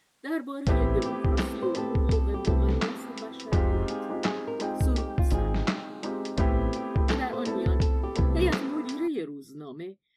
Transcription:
0.67 0.97 A1 medium
0.67 1.11 A3 loud
0.67 1.11 B3 loud
0.67 1.11 C4 loud
0.67 1.12 E4 loud
0.67 1.12 G4 loud
0.67 kick loud
0.67 closed hi-hat medium
1.02 1.41 G4 medium
1.02 closed hi-hat medium
1.23 1.64 A3 medium
1.23 1.65 B3 medium
1.23 1.65 C4 medium
1.23 1.65 E4 medium
1.23 1.66 G4 medium
1.23 kick medium
1.37 1.59 A4 medium
1.37 snare loud
1.37 clap medium
1.37 closed hi-hat medium
1.62 1.74 C5 medium
1.74 2.33 A3 medium
1.74 2.34 B3 medium
1.74 2.34 C4 medium
1.74 2.34 E4 medium
1.74 2.35 G4 medium
1.74 2.08 A4 medium
1.74 closed hi-hat medium
1.95 kick medium
2.09 2.31 A4 medium
2.09 kick medium
2.09 closed hi-hat medium
2.34 2.46 G4 medium
2.45 2.77 C2 medium
2.45 3.32 A3 medium
2.45 3.33 B3 medium
2.45 3.33 C4 medium
2.45 3.33 E4 medium
2.45 3.33 G4 medium
2.45 3.00 A4 medium
2.45 kick medium
2.45 closed hi-hat medium
2.69 snare soft
2.82 snare loud
2.82 clap loud
2.82 closed hi-hat medium
3.18 closed hi-hat medium
3.40 closed hi-hat medium
3.52 3.82 F1 loud
3.52 3.96 G#3 loud
3.52 3.96 C4 loud
3.52 3.96 D#4 medium
3.52 3.97 F4 loud
3.52 3.97 G4 loud
3.52 kick loud
3.52 closed hi-hat medium
3.88 4.22 G#4 medium
3.88 closed hi-hat medium
4.09 4.50 G#3 medium
4.09 4.51 C4 medium
4.09 4.51 D#4 medium
4.09 4.51 F4 medium
4.09 4.51 G4 medium
4.23 4.44 G#4 medium
4.23 snare medium
4.23 clap medium
4.23 closed hi-hat medium
4.47 4.62 A#4 medium
4.59 5.19 G#3 medium
4.59 5.19 C4 medium
4.59 5.19 D#4 medium
4.59 5.20 F4 medium
4.59 4.93 G#4 medium
4.59 5.20 G5 medium
4.59 closed hi-hat medium
4.81 kick medium
4.96 5.16 G4 medium
4.96 closed hi-hat medium
5.18 5.31 F4 medium
5.18 kick medium
5.31 5.61 G#1 loud
5.31 5.90 G#3 medium
5.31 5.91 C4 medium
5.31 5.91 D#4 medium
5.31 5.91 F4 medium
5.31 6.36 G#4 medium
5.31 5.92 G5 medium
5.31 closed hi-hat medium
5.54 snare soft
5.68 snare loud
5.68 clap medium
5.68 closed hi-hat medium
6.02 6.32 G#3 medium
6.02 6.33 C4 medium
6.02 6.33 D#4 medium
6.02 6.33 F4 medium
6.02 6.34 G4 medium
6.02 closed hi-hat medium
6.25 closed hi-hat soft
6.37 6.68 A1 loud
6.37 6.81 A3 loud
6.37 6.82 B3 loud
6.37 6.82 C4 loud
6.37 6.82 E4 loud
6.37 6.83 G4 loud
6.37 kick loud
6.37 closed hi-hat medium
6.73 7.07 G4 medium
6.73 closed hi-hat medium
6.94 7.36 A3 medium
6.94 7.36 B3 medium
6.94 7.37 C4 medium
6.94 7.37 E4 medium
6.94 7.37 G4 medium
6.94 kick medium
7.08 7.30 A4 medium
7.08 snare medium
7.08 clap medium
7.08 closed hi-hat medium
7.33 7.45 C5 medium
7.45 8.04 A3 medium
7.45 8.05 B3 medium
7.45 8.05 C4 medium
7.45 8.06 E4 medium
7.45 7.78 A4 medium
7.45 8.06 A4 medium
7.45 closed hi-hat medium
7.66 kick medium
7.80 8.01 A4 medium
7.80 kick loud
7.80 closed hi-hat loud
8.03 8.17 G4 medium
8.15 8.48 C2 medium
8.15 9.03 A3 medium
8.15 9.03 B3 medium
8.15 9.04 C4 medium
8.15 9.04 E4 medium
8.15 9.04 G4 medium
8.15 8.71 A4 medium
8.15 kick medium
8.15 closed hi-hat medium
8.39 snare soft
8.53 snare loud
8.53 clap medium
8.53 closed hi-hat medium
8.89 closed hi-hat medium

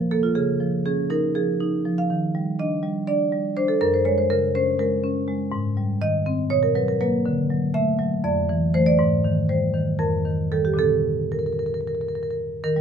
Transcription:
0.00 0.32 A#2 medium
0.00 0.26 F3 medium
0.11 0.36 A#3 soft
0.11 0.23 A4 medium
0.23 0.35 F4 medium
0.35 2.06 C#3 medium
0.35 0.83 G#4 medium
0.60 1.00 F3 soft
0.85 1.25 C#4 soft
0.85 1.09 G#4 medium
1.10 1.50 D#4 medium
1.10 1.34 A#4 medium
1.35 1.75 F3 soft
1.35 1.96 G#4 medium
1.60 2.01 D#4 medium
1.85 2.10 F3 medium
1.98 2.57 F5 medium
2.10 3.77 D#3 medium
2.35 2.74 G3 medium
2.59 2.98 D4 soft
2.59 3.06 D#5 medium
2.83 3.22 G3 medium
3.07 3.47 D4 soft
3.07 3.55 D5 medium
3.32 3.72 G3 medium
3.57 3.81 D4 soft
3.57 3.69 C5 medium
3.68 3.81 A4 medium
3.81 5.48 F#2 medium
3.81 3.93 A#4 medium
3.94 4.06 C5 medium
4.05 4.45 G#3 medium
4.05 4.18 C#5 medium
4.18 4.30 C5 medium
4.30 4.69 C#3 medium
4.30 4.54 A#4 medium
4.55 4.94 C#4 medium
4.55 4.79 C5 medium
4.79 5.18 G#3 medium
4.79 5.38 A#4 medium
5.04 5.43 C#4 medium
5.28 5.52 G#3 medium
5.52 6.47 G#2 medium
5.77 6.16 G3 medium
6.01 6.41 D#3 medium
6.01 6.49 D#5 medium
6.26 6.51 C4 medium
6.50 7.22 B2 medium
6.50 6.63 C#5 medium
6.63 6.75 A#4 medium
6.75 7.00 F#3 medium
6.75 6.88 B4 medium
6.88 7.00 A#4 medium
7.01 7.23 F#3 soft
7.01 7.23 A#3 medium
7.01 7.24 B4 medium
7.25 8.22 D3 medium
7.50 7.90 F#3 medium
7.74 8.14 A3 soft
7.74 8.22 E5 medium
7.99 8.24 F#3 medium
8.24 8.97 F2 medium
8.24 8.72 D5 medium
8.49 8.73 E3 medium
8.74 8.97 E3 medium
8.74 8.97 A3 medium
8.74 8.87 C5 medium
8.86 9.47 D5 medium
8.99 9.97 G#2 medium
9.24 9.65 D#3 medium
9.49 9.90 G3 soft
9.49 9.98 C5 medium
9.74 10.00 D#3 medium
9.99 10.76 F2 medium
9.99 10.50 A#4 medium
10.25 10.51 D#3 soft
10.52 10.76 D#3 soft
10.52 10.76 G3 soft
10.52 10.65 A4 medium
10.65 10.79 G4 medium
10.74 12.57 A#2 medium
10.74 12.58 D3 soft
10.74 12.59 C4 soft
10.79 11.30 A4 medium
11.32 11.39 A#4 medium
11.39 11.46 A#4 soft
11.46 11.53 A#4 soft
11.53 11.59 A#4 soft
11.59 11.66 A#4 soft
11.66 11.74 A#4 soft
11.74 11.81 A#4 soft
11.81 11.87 A#4 soft
11.87 11.95 A#4 soft
11.95 12.01 A#4 soft
12.01 12.09 A#4 soft
12.09 12.15 A#4 soft
12.15 12.23 A#4 soft
12.23 12.30 A#4 soft
12.30 12.34 A#4 soft
12.64 12.81 D#3 medium
12.64 12.81 A#4 medium
12.76 12.81 G3 medium

